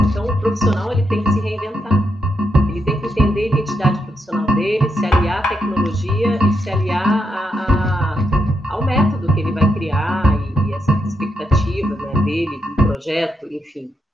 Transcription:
0.29 taiko low-mid, high woodblock
0.45 taiko high, high woodblock
0.61 taiko low-mid, taiko high, high woodblock
0.94 taiko low-mid
1.10 taiko high, high woodblock
1.26 taiko low-mid, taiko high, high woodblock
1.58 high woodblock
1.74 taiko high, high woodblock
1.91 taiko low-mid, taiko high, high woodblock
2.23 taiko low-mid, high woodblock
2.39 taiko high, high woodblock
2.55 taiko, taiko mid, taiko high, high woodblock
2.88 taiko mid, high woodblock
3.03 taiko high, high woodblock
3.20 taiko, taiko mid, taiko high, high woodblock
3.52 taiko mid, high woodblock
3.68 taiko high, high woodblock
3.84 taiko mid, taiko high, high woodblock
4.32 taiko high, high woodblock
4.48 taiko mid, taiko high, high woodblock
4.81 taiko mid, high woodblock
4.97 taiko high, high woodblock
5.12 taiko rim, taiko, taiko high, high woodblock
5.45 taiko rim, high woodblock
5.61 taiko high, high woodblock
5.77 taiko low-mid, taiko high, high woodblock
5.94 taiko low-mid
6.09 taiko low-mid, high woodblock
6.24 taiko high, high woodblock
6.41 taiko low-mid, taiko high, high woodblock
6.73 taiko low-mid, high woodblock
6.89 taiko high, high woodblock
7.05 taiko high, high woodblock
7.37 high woodblock
7.53 taiko high, high woodblock
7.69 taiko, taiko low-mid, taiko mid, taiko high, high woodblock
7.85 taiko low-mid, taiko mid
8.00 taiko low-mid, taiko mid, high woodblock
8.16 taiko low-mid, taiko mid, taiko high, high woodblock
8.32 taiko, taiko low-mid, taiko mid, taiko high, high woodblock
8.49 taiko low-mid, taiko mid
8.65 high woodblock
8.80 taiko low-mid, taiko mid, high woodblock
8.96 taiko low-mid, taiko mid, taiko high, high woodblock
9.28 taiko low-mid, taiko mid, high woodblock
9.45 taiko high, high woodblock
9.61 taiko low-mid, taiko mid, taiko high, high woodblock
9.92 taiko low-mid, taiko mid, high woodblock
10.09 taiko high, high woodblock
10.24 taiko, taiko low-mid, taiko mid, taiko high, high woodblock
10.40 taiko high
10.56 taiko low-mid, taiko mid, taiko high, high woodblock
10.72 taiko high, high woodblock
10.88 taiko low-mid, taiko mid, taiko high, high woodblock
11.03 taiko high
11.20 taiko high, high woodblock
11.36 taiko high, high woodblock
11.51 taiko, taiko low-mid, taiko mid, taiko high, high woodblock
11.67 taiko high
11.83 taiko high, high woodblock
11.99 taiko high, high woodblock
12.14 taiko low-mid, taiko mid, taiko high, high woodblock
12.31 taiko high
12.47 high woodblock
12.62 taiko high, high woodblock
12.78 taiko, taiko low-mid, taiko mid, taiko high, high woodblock

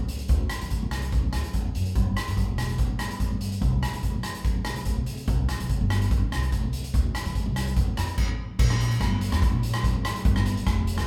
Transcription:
0.00 C#2
0.08 closed hi-hat
0.19 closed hi-hat
0.28 D2, kick, closed hi-hat
0.50 cross-stick, closed hi-hat
0.61 D3, closed hi-hat
0.70 kick, closed hi-hat
0.83 C2
0.91 cross-stick, closed hi-hat
1.02 closed hi-hat
1.12 kick, closed hi-hat
1.33 D2, cross-stick, closed hi-hat
1.44 closed hi-hat
1.53 E2, kick, closed hi-hat
1.75 F#2, closed hi-hat
1.85 closed hi-hat
1.95 G1, kick, closed hi-hat
2.17 cross-stick, closed hi-hat
2.28 G2, closed hi-hat
2.37 kick, closed hi-hat
2.49 E1
2.58 cross-stick, closed hi-hat
2.69 closed hi-hat
2.78 kick, closed hi-hat
2.99 G1, cross-stick, closed hi-hat
3.11 closed hi-hat
3.20 kick, closed hi-hat
3.31 G2
3.41 closed hi-hat
3.52 closed hi-hat
3.61 C2, kick, closed hi-hat
3.83 cross-stick, closed hi-hat
3.93 C3, closed hi-hat
4.03 kick, closed hi-hat
4.14 A1
4.23 cross-stick, closed hi-hat
4.35 closed hi-hat
4.44 kick, closed hi-hat
4.65 C2, cross-stick, closed hi-hat
4.76 closed hi-hat
4.85 kick, closed hi-hat
4.97 C3
5.06 closed hi-hat
5.17 closed hi-hat
5.27 C2, kick, closed hi-hat
5.49 cross-stick, closed hi-hat
5.60 C3, closed hi-hat
5.69 kick, closed hi-hat
5.81 G1
5.90 cross-stick, closed hi-hat
6.02 closed hi-hat
6.11 kick, closed hi-hat
6.32 C2, cross-stick, closed hi-hat
6.42 closed hi-hat
6.52 kick, closed hi-hat
6.63 C2
6.73 closed hi-hat
6.84 closed hi-hat
6.94 D2, kick, closed hi-hat
7.15 cross-stick, closed hi-hat
7.25 D3, closed hi-hat
7.35 kick, closed hi-hat
7.46 C2
7.56 cross-stick, closed hi-hat
7.67 closed hi-hat
7.76 F2, kick, closed hi-hat
7.97 F2, cross-stick, closed hi-hat
8.08 closed hi-hat
8.18 kick, crash
8.59 A#1, kick, crash
8.70 cross-stick
8.80 closed hi-hat
8.91 closed hi-hat
9.00 G1, kick, cross-stick, closed hi-hat
9.21 closed hi-hat
9.32 F2, cross-stick, closed hi-hat
9.42 kick, closed hi-hat
9.52 A#1
9.63 closed hi-hat
9.74 cross-stick, closed hi-hat
9.84 kick, closed hi-hat
9.93 G#1
10.05 cross-stick, closed hi-hat
10.16 closed hi-hat
10.25 G1, kick, closed hi-hat
10.36 cross-stick
10.46 closed hi-hat
10.57 closed hi-hat
10.66 F1, kick, cross-stick, closed hi-hat
10.87 closed hi-hat
10.97 D2, cross-stick, closed hi-hat

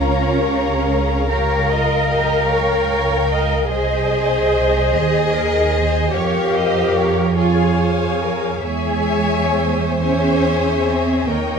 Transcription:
Already playing: C#2 C#4 C#5 F5 A#5
0.00 F4 A#4
0.42 G4
0.86 G#4
1.29 G4 A#4 C#5 A#5
1.70 F4 D#5
2.10 G4 D#5
2.49 A#4 C#5 G5
2.89 C#5
3.30 D#5
3.70 C2 G#4 C5 D#5 G#5
4.94 D#2 D#5 G#5
5.35 A#4
5.74 C5
6.13 F2 G4 A#4 C#5 F5
6.54 C5 D#5
6.95 A#4 C#5
7.37 F4 G#4 C#5 F5 G#5
7.79 C5
8.22 A#4
8.64 E2 G#3 G#4 C#5 E5 G#5
9.08 C#5
9.55 C5
10.02 C#4 G#4 C#5 E5 G#5
10.87 C4
11.28 D#2 A#3 A#4 C#5 D#5 G5

